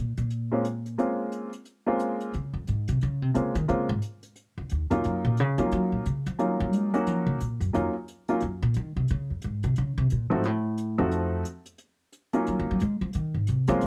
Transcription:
0.00 0.17 A#2 medium
0.17 0.94 A#2 medium
0.17 closed hi-hat soft
0.30 closed hi-hat soft
0.51 0.63 G#3 medium
0.51 0.64 A#3 soft
0.51 0.64 C4 soft
0.51 0.64 C#4 medium
0.51 0.64 F4 medium
0.65 closed hi-hat soft
0.86 closed hi-hat soft
0.98 1.49 G#3 soft
0.98 1.49 A#3 soft
0.98 1.49 C4 soft
0.98 1.49 C#4 soft
0.98 1.49 F4 medium
0.98 closed hi-hat soft
1.32 closed hi-hat soft
1.53 closed hi-hat soft
1.65 closed hi-hat soft
1.86 2.31 G#3 medium
1.86 2.31 A#3 medium
1.86 2.31 C4 medium
1.86 2.31 C#4 soft
1.86 2.31 F4 medium
1.99 closed hi-hat soft
2.20 closed hi-hat soft
2.33 2.53 C#3 medium
2.33 closed hi-hat soft
2.53 2.67 F2 medium
2.67 2.88 G#2 medium
2.67 closed hi-hat soft
2.88 3.01 C3 medium
2.88 closed hi-hat soft
3.01 3.22 C#3 medium
3.01 closed hi-hat soft
3.22 3.35 C3 medium
3.34 3.55 C#3 medium
3.34 3.53 G#3 soft
3.34 3.53 A#3 soft
3.34 3.54 C4 soft
3.34 3.54 C#4 soft
3.34 3.54 F4 medium
3.34 closed hi-hat soft
3.55 3.68 D#3 loud
3.55 closed hi-hat soft
3.68 3.89 C#3 medium
3.68 3.87 G#3 medium
3.68 3.87 A#3 soft
3.68 3.87 C4 soft
3.68 3.87 C#4 soft
3.68 3.87 F4 medium
3.68 closed hi-hat soft
3.89 3.97 G#2 loud
4.02 closed hi-hat soft
4.23 closed hi-hat soft
4.36 closed hi-hat soft
4.58 4.70 C#2 medium
4.69 4.90 D#2 medium
4.69 closed hi-hat soft
4.90 5.03 F2 medium
4.90 5.35 F#3 medium
4.90 5.35 A#3 medium
4.90 5.35 C#4 soft
4.90 5.35 D#4 medium
4.90 5.35 F4 medium
4.90 closed hi-hat soft
5.04 5.24 F#2 medium
5.04 closed hi-hat soft
5.25 5.40 A#2 medium
5.37 5.58 C#3 medium
5.37 closed hi-hat soft
5.58 5.71 F3 loud
5.58 6.02 F#3 soft
5.58 6.03 A#3 soft
5.58 6.02 C#4 soft
5.58 6.03 D#4 soft
5.58 6.03 F4 medium
5.58 closed hi-hat soft
5.71 5.92 F#3 loud
5.71 closed hi-hat soft
5.92 6.05 A#2 medium
6.06 6.26 C#3 medium
6.06 closed hi-hat soft
6.26 6.41 F3 medium
6.26 closed hi-hat soft
6.39 6.89 F#3 medium
6.39 6.60 F#3 loud
6.39 6.89 A#3 soft
6.39 6.89 C#4 soft
6.39 6.89 D#4 soft
6.39 6.89 F4 medium
6.39 closed hi-hat soft
6.60 6.73 F3 medium
6.73 6.93 G#3 loud
6.73 closed hi-hat soft
6.93 7.07 F#3 medium
6.93 7.38 F#3 medium
6.93 7.38 A#3 medium
6.93 7.38 C#4 medium
6.93 7.38 D#4 medium
6.93 7.38 F#4 medium
6.93 closed hi-hat soft
7.07 7.26 F3 medium
7.07 closed hi-hat soft
7.27 7.39 C#3 medium
7.40 7.60 A#2 medium
7.40 closed hi-hat soft
7.60 7.73 F#2 medium
7.60 closed hi-hat soft
7.73 7.87 F2 medium
7.73 7.92 F#3 medium
7.73 7.92 A#3 soft
7.73 7.93 C#4 medium
7.73 7.93 D#4 medium
7.73 7.93 F4 medium
7.73 closed hi-hat soft
8.08 closed hi-hat soft
8.28 8.40 F#3 medium
8.28 8.40 A#3 soft
8.28 8.40 C#4 soft
8.28 8.41 D#4 soft
8.28 8.41 F4 medium
8.28 closed hi-hat soft
8.40 8.62 F#2 medium
8.40 closed hi-hat soft
8.62 8.75 A#2 medium
8.74 8.96 D#3 medium
8.74 closed hi-hat soft
8.97 9.09 C3 medium
9.08 9.30 C#3 medium
9.08 closed hi-hat soft
9.30 9.43 F2 medium
9.42 9.63 G#2 medium
9.42 closed hi-hat soft
9.63 9.76 C3 medium
9.63 closed hi-hat soft
9.76 9.97 C#3 medium
9.76 closed hi-hat soft
9.98 10.10 C3 loud
10.10 10.31 A#2 medium
10.10 closed hi-hat soft
10.30 10.45 G#2 medium
10.30 10.42 F3 medium
10.30 10.42 A3 medium
10.30 10.42 C4 medium
10.30 10.43 D#4 medium
10.30 10.43 F#4 medium
10.44 10.98 A2 medium
10.44 closed hi-hat soft
10.78 closed hi-hat soft
10.98 11.42 F2 medium
10.98 11.42 F3 medium
10.98 11.42 A3 medium
10.98 11.43 C4 medium
10.98 11.43 D#4 medium
10.98 11.43 F#4 medium
11.11 closed hi-hat soft
11.45 closed hi-hat medium
11.66 closed hi-hat soft
11.78 closed hi-hat soft
12.12 closed hi-hat soft
12.33 12.77 F#3 medium
12.33 12.77 A#3 medium
12.33 12.78 C#4 medium
12.33 12.78 D#4 medium
12.33 12.78 F4 medium
12.33 closed hi-hat soft
12.47 12.58 F#3 medium
12.47 closed hi-hat soft
12.59 12.69 F3 medium
12.71 12.81 F#3 medium
12.80 13.01 G#3 loud
12.80 closed hi-hat soft
13.01 13.14 F3 medium
13.13 13.34 D#3 medium
13.13 closed hi-hat soft
13.34 13.47 G#2 medium
13.47 13.68 C3 medium
13.47 closed hi-hat soft
13.67 13.81 F3 loud
13.67 13.86 G#3 medium
13.67 13.86 A#3 medium
13.67 13.86 C4 medium
13.67 13.86 C#4 medium
13.67 13.86 F4 medium
13.67 closed hi-hat soft
13.81 13.86 D#3 medium
13.81 closed hi-hat soft

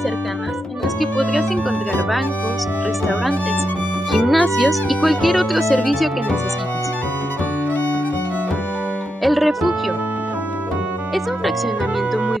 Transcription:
0.00 0.61 G2 soft
0.00 0.65 G2 medium
0.00 0.78 B3 soft
0.00 0.79 D4 soft
0.00 0.79 G4 soft
0.00 0.45 D5 medium
0.09 0.35 G4 medium
0.28 frame drum soft
0.38 0.47 A4 medium
0.46 0.60 B4 medium
0.46 frame drum soft
0.65 frame drum soft
0.75 0.82 D5 medium
0.80 1.89 A2 medium
0.80 1.88 A3 medium
0.80 1.88 C#4 medium
0.80 1.89 E4 medium
0.80 1.17 C#5 medium
0.80 frame drum medium
0.84 1.13 C#5 medium
1.12 1.21 D5 medium
1.19 1.56 C#5 medium
1.19 1.49 E5 loud
1.39 frame drum medium
1.48 1.58 G5 medium
1.56 1.92 C#5 medium
1.56 1.84 A5 medium
1.56 frame drum soft
1.75 frame drum medium
1.86 2.97 B3 medium
1.86 1.92 A5 loud
1.90 3.04 G2 medium
1.90 2.98 G2 medium
1.90 2.98 D4 medium
1.90 2.98 G4 medium
1.90 2.28 D5 medium
1.90 2.01 B5 medium
1.90 frame drum medium
2.22 2.28 A5 medium
2.29 3.00 D5 medium
2.29 2.59 G5 loud
2.48 frame drum soft
2.57 2.65 F#5 medium
2.65 2.96 E5 medium
2.65 frame drum medium
2.85 frame drum medium
2.94 3.01 D5 loud
2.99 4.11 F#2 medium
2.99 4.08 F#2 medium
2.99 4.07 D4 medium
2.99 4.07 A4 medium
2.99 3.38 D5 medium
2.99 3.29 F#5 medium
2.99 frame drum medium
3.30 3.38 G5 loud
3.39 3.75 D5 medium
3.39 3.66 A5 loud
3.58 frame drum medium
3.68 3.71 C#6 medium
3.76 4.14 D5 medium
3.76 4.03 D6 medium
3.76 frame drum medium
3.94 frame drum medium
4.03 4.10 D6 loud
4.08 5.17 G2 medium
4.08 5.22 G2 medium
4.08 5.15 D4 medium
4.08 5.16 G4 medium
4.08 5.17 B4 medium
4.08 4.19 D6 loud
4.12 4.47 B4 medium
4.12 frame drum medium
4.39 4.48 C#6 loud
4.48 4.83 B4 medium
4.48 4.75 B5 loud
4.66 frame drum medium
4.76 4.85 A5 medium
4.84 5.21 B4 medium
4.84 5.13 G5 medium
4.84 frame drum medium
5.03 frame drum soft
5.12 5.19 F#5 loud
5.17 5.95 A2 medium
5.17 5.89 A2 medium
5.17 6.24 A3 medium
5.17 6.25 E4 medium
5.17 5.56 A4 medium
5.17 6.26 C#5 medium
5.17 5.47 C#5 medium
5.21 frame drum medium
5.50 5.57 D5 loud
5.57 5.92 A4 medium
5.57 5.84 E5 loud
5.75 frame drum soft
5.85 5.88 G5 medium
5.92 6.31 C#3 medium
5.92 6.26 C#3 medium
5.92 6.29 A4 medium
5.92 6.00 A5 medium
5.92 frame drum soft
6.12 frame drum medium
6.22 6.29 A5 medium
6.27 7.04 B2 medium
6.27 6.99 B2 medium
6.27 6.65 F#4 medium
6.27 7.35 B4 medium
6.27 7.35 D5 medium
6.27 6.60 D5 loud
6.27 frame drum medium
6.58 6.66 E5 medium
6.66 7.01 F#4 medium
6.66 6.94 F#5 medium
6.85 frame drum medium
6.93 7.03 A5 medium
7.01 7.39 C#3 medium
7.01 7.36 C#3 medium
7.01 7.38 F#4 medium
7.01 7.29 B5 medium
7.01 frame drum medium
7.21 frame drum medium
7.30 7.34 B5 medium
7.36 8.08 D3 medium
7.36 8.14 D3 medium
7.36 8.45 D4 medium
7.36 7.74 F#4 medium
7.36 8.45 A4 medium
7.36 7.66 D5 medium
7.36 frame drum medium
7.68 7.77 E5 medium
7.75 8.11 F#4 medium
7.75 8.03 F#5 medium
7.94 frame drum soft
8.04 8.12 G5 medium
8.12 8.46 F#3 medium
8.12 8.51 F#3 medium
8.12 8.52 F#4 medium
8.12 8.30 F#5 medium
8.12 frame drum soft
8.31 8.49 E5 medium
8.31 frame drum medium
8.47 9.38 G3 medium
8.47 9.42 G3 medium
8.47 9.56 D4 medium
8.47 9.57 B4 medium
8.47 9.07 B4 medium
8.47 9.22 D5 medium
8.47 frame drum medium
9.06 frame drum soft
9.24 9.58 B4 medium
9.24 frame drum medium
9.42 frame drum soft
9.57 10.30 A2 soft
9.57 9.92 A3 soft
9.57 9.93 C#4 soft
9.57 9.94 E4 soft
9.57 9.97 A4 medium
9.61 10.35 A2 medium
9.61 9.81 C#5 medium
9.61 frame drum medium
9.79 10.00 D5 medium
9.93 10.29 A3 soft
9.93 10.30 C#4 soft
9.93 10.32 E4 soft
9.97 10.36 A4 medium
9.97 10.73 E5 medium
10.16 frame drum soft
10.30 10.72 G2 medium
10.30 10.66 A3 soft
10.30 10.67 C#4 soft
10.30 10.68 E4 soft
10.34 10.67 G2 soft
10.34 10.71 E4 medium
10.53 frame drum soft
10.66 11.38 A#3 soft
10.66 11.40 C#4 soft
10.66 11.40 E4 soft
10.71 11.39 F#2 soft
10.71 11.45 F#2 medium
10.71 10.97 F#4 medium
10.71 11.43 F#5 soft
10.71 frame drum medium
10.98 11.27 D4 medium
11.26 11.43 E4 medium
11.26 frame drum soft
11.39 11.76 A#2 medium
11.39 11.77 A#3 soft
11.39 11.76 C#4 soft
11.39 11.77 E4 soft
11.44 11.80 A#2 medium
11.44 11.79 C#5 medium
11.44 12.37 F#5 medium
11.62 frame drum soft
11.76 12.37 B2 soft
11.76 12.12 B3 soft
11.76 12.14 D4 soft
11.76 11.89 B4 medium
11.76 frame drum medium
11.80 12.37 B2 medium
11.87 11.96 A4 medium
11.95 12.16 B4 medium
12.13 12.37 B3 soft
12.13 12.37 B4 medium
12.13 12.37 D5 soft

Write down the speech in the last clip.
cercanas en las que podrás encontrar bancos, restaurantes, gimnasios y cualquier otro servicio que necesites. El refugio. Es un fraccionamiento muy